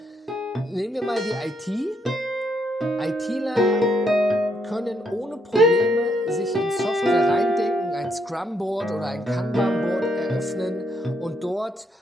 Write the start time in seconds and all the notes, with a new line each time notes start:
Already playing: F3 D#4
0.28 G#4
0.55 C3
1.02 G4
1.16 A#4
1.31 C3
2.05 C3 C5
2.81 C3 D#4
3.55 G#2 G#3 C4 F#4 A#4
3.82 A#4
4.07 D#5
4.30 G#2
5.06 G#2
5.52 C4 A#4
5.80 G#2
6.27 F#4
6.55 G2 G4
6.79 G4
7.02 B3 F4
7.29 G2
8.04 G2
8.80 G#2
9.26 B2
9.54 C3 G3 A#3 D#4 A#4
10.02 A#4
10.30 C3
11.05 C3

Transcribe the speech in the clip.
Nehmen wir mal die IT. ITler können ohne Probleme sich in Software reindenken, ein Scrum-Board oder ein Kanban-Board eröffnen und dort